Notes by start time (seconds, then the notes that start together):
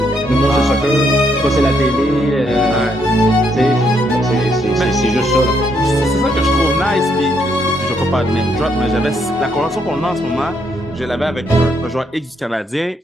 Already playing: G#1 G#2 B4 B5
0.01 B3 G#4
0.15 D#5 D#6
0.27 C#2 C#3 E3 E4 C#5 C#6
0.57 G#3 C#4
0.83 C#2 C#3 E3 E4 D#5 D#6
1.10 G#3 C#4
1.38 C#2 C#3 E3 E4 C#5 C#6
1.65 G#3 C#4
1.93 C#2 C#3 E3 E4
2.20 G#3 C#4
2.47 A1 A2 F#3 C#4 F#4 F#5
2.74 A3 F#4
3.00 A1 A2 F#3 C#4 A4 A5
3.28 A3 F#4 F#5
3.42 G#4 G#5
3.55 B1 B2 B3 D#4 F#4 F#5
3.83 A3 F#4 G#4 G#5
3.96 B4 B5
4.09 B1 B2 B3 D#4 A4 A5
4.23 F#4 F#5
4.37 A3 F#4 G#4 G#5
4.51 F#4 F#5
4.64 C2 C3 F#3 F#4 G#4 G#5
4.92 G#3 G#4
5.19 C2 C3 F#3 F#4 C5 C6
5.47 G#3 G#4
5.62 G#4 G#5
5.75 C#2 C#3 E3 E4 A4 A5
6.03 G#3 C#4 B4 B5
6.30 C#2 C#3 E3 E4 C#5 C#6
6.58 G#3 C#4
6.85 F#1 F#2 F#3 C#4 A4 A5
7.41 F#3 C#4 C#5 C#6
7.69 D#4
7.97 F#1 F#2 F#3 E4 A#4 A#5
8.25 G#4 G#5
8.53 B1 B2 A3 D#4 F#4 F#5
8.98 G#4 G#5
9.12 E1 E2 G#3 E4 F#4 F#5
9.72 E2 G#3 E4 E5
10.31 G#2
10.91 E2
11.21 F#2
11.49 E1 E2 G#3 E4 E5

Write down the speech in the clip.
Nous, moi, c'est ah. soccer, toi, c'est la télé. Euh, ouais. C'est juste ça. Là c'est ça que je trouve nice, puis, puis je vais pas faire de name drop, mais j'avais la convention qu'on a en ce moment, je l'avais avec un, joueur X du Canadien,